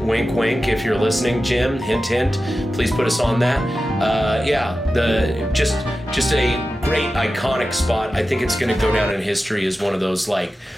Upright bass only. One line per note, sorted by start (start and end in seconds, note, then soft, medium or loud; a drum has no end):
0.00 0.28 C#2 loud
0.29 0.60 A#1 medium
0.61 0.80 G1 medium
0.82 muted upright bass stroke soft
0.94 1.13 G#1 medium
1.15 muted upright bass stroke soft
1.27 1.59 C2 medium
1.61 1.92 D#2 medium
1.93 2.24 F2 medium
2.25 2.57 G2 medium
2.57 2.69 G#2 loud
2.69 2.79 G2 medium
2.80 2.90 F2 medium
2.91 3.22 A#2 loud
3.24 3.55 B2 medium
3.56 3.87 C3 medium
3.88 3.99 G2 loud
3.99 4.09 D#2 medium
4.10 4.20 C2 medium
4.21 4.52 D#2 loud
4.53 4.84 F2 medium
4.85 5.17 D#2 medium
5.18 5.50 D2 loud
5.50 5.82 C2 medium
5.83 6.15 A#1 medium
6.17 6.48 C2 medium
6.49 6.81 D2 medium
6.83 7.14 D#2 medium
7.14 7.46 G2 medium
7.47 7.78 F2 medium
7.79 7.98 D#2 medium
8.00 muted upright bass stroke soft
8.13 8.44 F#2 loud
8.45 8.76 F2 medium
8.77 9.09 A#1 medium